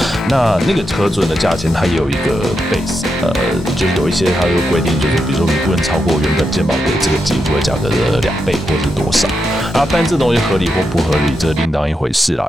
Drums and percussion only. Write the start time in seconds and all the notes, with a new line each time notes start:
0.00 snare, open hi-hat
0.15 kick, open hi-hat
0.30 kick, open hi-hat
0.46 open hi-hat
0.60 snare, open hi-hat
0.77 open hi-hat
0.91 kick, open hi-hat
1.07 open hi-hat
1.22 snare, open hi-hat
1.36 kick, open hi-hat
1.52 kick, open hi-hat
1.66 open hi-hat
1.83 snare
1.98 floor tom
2.13 kick, open hi-hat
2.29 open hi-hat
2.43 snare, open hi-hat
2.59 kick, open hi-hat
2.74 kick, open hi-hat
2.90 open hi-hat
3.04 snare, open hi-hat
3.19 open hi-hat
3.35 kick, open hi-hat
3.51 open hi-hat
3.66 snare, open hi-hat
3.81 kick, open hi-hat
3.96 kick, open hi-hat
4.11 open hi-hat
4.26 snare, open hi-hat
4.42 kick, open hi-hat
4.58 open hi-hat
4.72 open hi-hat
4.87 snare, open hi-hat
5.02 kick, open hi-hat
5.17 kick, open hi-hat
5.33 open hi-hat
5.48 snare, open hi-hat
5.62 open hi-hat
5.77 kick, open hi-hat
5.94 open hi-hat
6.08 snare, open hi-hat
6.23 kick, open hi-hat
6.38 kick, open hi-hat
6.55 open hi-hat
6.71 snare
6.86 snare
7.00 open hi-hat, splash
7.16 open hi-hat
7.30 snare, open hi-hat
7.46 kick, open hi-hat
7.61 kick, open hi-hat
7.76 open hi-hat
7.92 snare, open hi-hat
8.08 open hi-hat
8.23 kick, open hi-hat
8.38 open hi-hat
8.53 snare, open hi-hat
8.68 kick, open hi-hat
8.84 kick, open hi-hat
8.99 open hi-hat
9.14 snare, open hi-hat
9.29 kick, open hi-hat
9.44 open hi-hat
9.60 open hi-hat
9.74 snare, open hi-hat
9.90 kick, open hi-hat
10.05 kick, open hi-hat
10.21 open hi-hat
10.36 snare, open hi-hat
10.52 open hi-hat
10.66 kick, open hi-hat
10.82 open hi-hat
10.97 snare, open hi-hat
11.12 kick, open hi-hat
11.28 kick, open hi-hat
11.44 open hi-hat